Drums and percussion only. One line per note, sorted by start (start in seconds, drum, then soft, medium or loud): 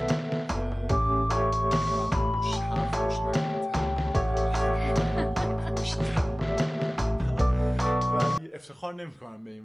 0.08 snare loud
0.08 closed hi-hat medium
0.08 darbuka tek soft
0.32 snare soft
0.49 closed hi-hat medium
0.49 darbuka tek medium
0.72 darbuka tek soft
0.89 kick loud
0.89 closed hi-hat medium
0.89 darbuka tek medium
1.30 closed hi-hat medium
1.30 darbuka tek loud
1.53 closed hi-hat soft
1.53 darbuka tek soft
1.71 snare loud
1.71 open hi-hat medium
1.71 darbuka tek medium
1.93 darbuka tek soft
2.12 kick medium
2.12 closed hi-hat medium
2.12 darbuka tek medium
2.34 darbuka tek soft
2.53 closed hi-hat medium
2.53 darbuka tek soft
2.76 snare soft
2.93 closed hi-hat medium
2.93 darbuka tek medium
3.15 darbuka tek soft
3.33 snare loud
3.33 closed hi-hat medium
3.33 darbuka tek soft
3.74 snare soft
3.74 closed hi-hat medium
3.74 darbuka tek medium
3.96 snare soft
3.96 darbuka tek soft
4.15 kick medium
4.15 closed hi-hat medium
4.15 darbuka tek soft
4.37 closed hi-hat soft
4.54 closed hi-hat medium
4.54 darbuka tek medium
4.76 darbuka tek soft
4.96 snare loud
4.96 closed hi-hat medium
4.96 darbuka tek medium
5.17 darbuka tek soft
5.36 closed hi-hat medium
5.36 darbuka tek loud
5.58 darbuka tek soft
5.76 closed hi-hat medium
5.76 darbuka tek soft
5.98 snare soft
5.98 darbuka tek soft
6.16 kick medium
6.16 closed hi-hat medium
6.16 darbuka tek medium
6.39 snare soft
6.39 darbuka tek soft
6.57 snare loud
6.57 closed hi-hat medium
6.57 darbuka tek soft
6.79 snare soft
6.79 darbuka tek soft
6.98 closed hi-hat medium
6.98 darbuka tek medium
7.20 darbuka tek soft
7.37 kick medium
7.37 closed hi-hat medium
7.37 darbuka tek soft
7.79 closed hi-hat medium
7.79 darbuka tek medium
8.01 closed hi-hat soft
8.01 darbuka tek soft
8.19 snare loud
8.19 open hi-hat medium
8.19 darbuka tek soft